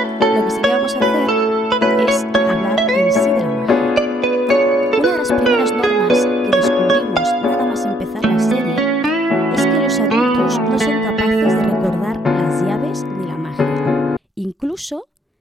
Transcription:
Already playing: grand piano A3 C#4 E4 F#4 C#5
0.20 grand piano A3 C#4 E4 F#4 C#5, clean electric guitar A4
0.64 clean electric guitar C#5
1.00 grand piano A3 C#4 E4 F#4 C#5, clean electric guitar B4
1.29 clean electric guitar A4
1.72 clean electric guitar B4
1.81 grand piano A3 C#4 E4 F#4 C#5, clean electric guitar B4
2.08 clean electric guitar C#5
2.34 grand piano A3 C#4 E4 F#4 C#5, clean electric guitar C#5
2.78 clean electric guitar E5
2.89 clean electric guitar C#5
3.15 grand piano A3 C#4 E4 F#4 C#5
3.44 clean electric guitar B4
3.68 grand piano B3 D4 F4 G#4 C#5
3.97 clean electric guitar D5
4.24 clean electric guitar B4
4.49 grand piano B3 D4 F4 G#4 C#5, clean electric guitar C#5
4.93 clean electric guitar A4
5.04 clean electric guitar B4
5.29 grand piano B3 D4 F4 C#5 G#5
5.46 clean electric guitar A4
5.83 clean electric guitar G#4
6.10 grand piano B3 D4 F4 G#4 C#5, clean electric guitar B4
6.53 clean electric guitar C#5
6.63 grand piano B3 D4 F4 G#4 C#5
6.90 clean electric guitar C#5
7.17 clean electric guitar F5
7.43 grand piano B3 D4 F4 G#4 C#5
8.23 grand piano E3 A3 C#4 F#4, clean electric guitar A3
8.51 clean electric guitar B3
8.78 clean electric guitar C#4
9.04 clean electric guitar E4
9.30 grand piano E3 A3 C#4 F#4
9.57 grand piano E3 A3 C#4 F#4, clean electric guitar C#4
10.11 clean electric guitar B3
10.38 grand piano E3 A3 C#4 F#4
10.60 clean electric guitar A3
10.80 clean electric guitar A3
11.18 clean electric guitar A3
11.45 grand piano E3 A3 C#4 F#4
11.71 grand piano E3 A3 C#4 F#4
12.25 grand piano D3 B3 C#4 F4
13.59 grand piano D3 B3 C#4 G#4
13.86 grand piano D3 B3 C#4 F4

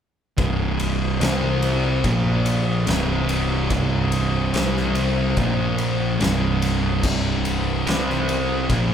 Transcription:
0.38 picked electric bass C1, distorted electric guitar C2 G2 C3, kick, ride
0.80 ride
1.21 picked electric bass C2, distorted electric guitar C3 G3 C4, snare, ride
1.62 ride
2.04 picked electric bass A#1, distorted electric guitar A#2 F3 A#3, kick, ride
2.46 ride
2.87 picked electric bass C1, distorted electric guitar C2 G2 C3, snare, ride
3.29 ride
3.70 picked electric bass C1, distorted electric guitar C2 G2 C3, kick, ride
4.12 ride
4.54 picked electric bass C2, distorted electric guitar C3 G3 C4, snare, ride
4.77 snare
4.95 ride
5.37 picked electric bass A#1, distorted electric guitar A#2 F3 A#3, kick, ride
5.78 ride
6.20 picked electric bass C1, distorted electric guitar C2 G2 C3, snare, ride
6.62 snare, ride
7.03 picked electric bass C1, distorted electric guitar C2 G2 C3, kick, crash
7.45 ride
7.87 picked electric bass C2, distorted electric guitar C3 G3 C4, snare, ride
8.10 snare
8.29 ride
8.69 picked electric bass A#1, distorted electric guitar A#2 F3 A#3, kick, ride

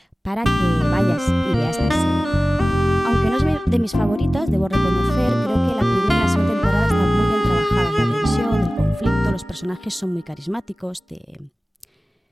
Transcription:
0.44 fingered electric bass A#1, tine electric piano G#3 C4 D4 G4, tenor saxophone G4
0.60 fingered electric bass A#1
0.83 tenor saxophone D4
0.99 fingered electric bass A#2
1.18 tenor saxophone C4
1.27 fingered electric bass F2
1.41 muted fingered electric bass stroke
1.53 fingered electric bass A#2, tenor saxophone A#3
1.68 muted fingered electric bass stroke
1.78 fingered electric bass D2, tine electric piano G#3 C4 F4 D5
1.90 tenor saxophone D#4
1.95 fingered electric bass F2
2.25 tenor saxophone D4
2.33 fingered electric bass F#1
2.59 fingered electric bass F1, tine electric piano A3 C4 D#4 G4, tenor saxophone G4
2.73 fingered electric bass F1
3.13 fingered electric bass F1
3.39 fingered electric bass F1
3.67 fingered electric bass F2
3.93 fingered electric bass A1, tine electric piano A3 C4 D#4 F4
4.21 fingered electric bass F1
4.48 fingered electric bass D#2
4.62 muted fingered electric bass stroke
4.73 fingered electric bass A#1, tine electric piano G#3 C4 D4 G4, tenor saxophone G4
4.88 fingered electric bass A#1
5.10 tenor saxophone D4
5.28 fingered electric bass A#2
5.47 tenor saxophone C4
5.55 fingered electric bass F2
5.70 muted fingered electric bass stroke
5.81 fingered electric bass A#2, tenor saxophone G4
5.95 muted fingered electric bass stroke
6.08 fingered electric bass D2, tine electric piano G#3 C4 D4 G#4, tenor saxophone F4
6.23 fingered electric bass F2
6.37 tenor saxophone D4
6.63 fingered electric bass G#1, tenor saxophone A#4
6.89 fingered electric bass F2, tine electric piano G#3 C4 D4 G5, tenor saxophone G#4
7.04 fingered electric bass A#1
7.44 fingered electric bass A#1
7.71 fingered electric bass A#1
7.98 fingered electric bass A#2
8.23 fingered electric bass D2, tine electric piano G#3 C4 D4 G5 G#5
8.51 fingered electric bass A#1, tine electric piano F5
8.78 fingered electric bass G#1, tine electric piano D5
8.93 muted fingered electric bass stroke
9.04 fingered electric bass A#1, tine electric piano G#3 C4 D4 G4, tenor saxophone A#4

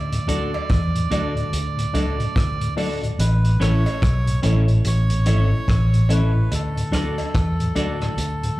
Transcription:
Already playing: fingered electric bass D2, melodica D5
0.11 tonewheel organ D2 A2, closed hi-hat
0.27 fingered electric bass D2, tonewheel organ F#3 A3 D4, clean electric guitar D4 F#4 A4 D5, grand piano D4 F#4 A4 D5, closed hi-hat
0.54 cowbell
0.70 fingered electric bass E2, kick, cross-stick, closed hi-hat
0.93 tonewheel organ D2 A2, closed hi-hat
1.10 fingered electric bass D2, tonewheel organ F#3 A3 D4, clean electric guitar D4 F#4 A4 D5, grand piano D4 F#4 A4 D5, closed hi-hat, cowbell
1.35 tonewheel organ D2 A2, closed hi-hat
1.53 fingered electric bass D2, closed hi-hat
1.77 tonewheel organ D2 A2, closed hi-hat
1.93 fingered electric bass C#2, tonewheel organ F#3 A3 D4, grand piano D4 F#4 A4 D5, clean electric guitar D4 F#4 A4 D5, closed hi-hat, cowbell
2.18 tonewheel organ D2 A2, closed hi-hat
2.36 fingered electric bass D2, kick, cross-stick, closed hi-hat
2.60 tonewheel organ D2 A2, closed hi-hat
2.76 tonewheel organ F#3 A3 D4, grand piano D4 F#4 A4 D5, clean electric guitar D4 F#4 A4 D5, open hi-hat, cowbell
3.03 tonewheel organ D2 A2, closed hi-hat
3.19 fingered electric bass A1, melodica B4, closed hi-hat, cowbell
3.44 tonewheel organ A2, closed hi-hat
3.60 fingered electric bass A1, tonewheel organ E3 A3 C#4, clean electric guitar C#4 E4 A4 C#5, grand piano C#4 E4 A4 C#5, melodica C#5, cross-stick, closed hi-hat
3.86 closed hi-hat, cowbell
4.02 fingered electric bass B1, kick, cross-stick, closed hi-hat
4.27 tonewheel organ A2, closed hi-hat
4.42 fingered electric bass A1, tonewheel organ E3 A3 C#4, grand piano C#4 E4 A4 C#5, clean electric guitar C#4 E4 A4 C#5, closed hi-hat, cowbell
4.68 tonewheel organ A2, closed hi-hat
4.85 fingered electric bass A1, melodica C#5, closed hi-hat
5.10 tonewheel organ A2, closed hi-hat
5.26 fingered electric bass G#1, tonewheel organ E3 A3 C#4, grand piano C#4 E4 A4 C#5, clean electric guitar C#4 E4 A4 C#5, closed hi-hat, cowbell
5.52 tonewheel organ A2
5.68 fingered electric bass A1, kick, cross-stick, closed hi-hat
5.93 tonewheel organ A2, closed hi-hat
6.09 tonewheel organ E3 A3 C#4, grand piano C#4 E4 A4 C#5, clean electric guitar C#4 E4 A4 C#5, melodica B4, closed hi-hat, cowbell
6.35 tonewheel organ A2
6.52 fingered electric bass D2, melodica A4, closed hi-hat, cowbell
6.76 tonewheel organ D2 A2, closed hi-hat
6.91 fingered electric bass D2, tonewheel organ F#3 A3 D4, clean electric guitar D4 F#4 A4 D5, grand piano D4 F#4 A4 D5, cross-stick, closed hi-hat
7.18 closed hi-hat, cowbell
7.34 fingered electric bass E2, kick, cross-stick, closed hi-hat
7.59 tonewheel organ D2 A2, closed hi-hat
7.75 fingered electric bass D2, tonewheel organ F#3 A3 D4, grand piano D4 F#4 A4 D5, clean electric guitar D4 F#4 A4 D5, closed hi-hat, cowbell
8.00 tonewheel organ D2 A2, cross-stick, closed hi-hat
8.18 fingered electric bass D2, closed hi-hat
8.42 tonewheel organ D2 A2, closed hi-hat

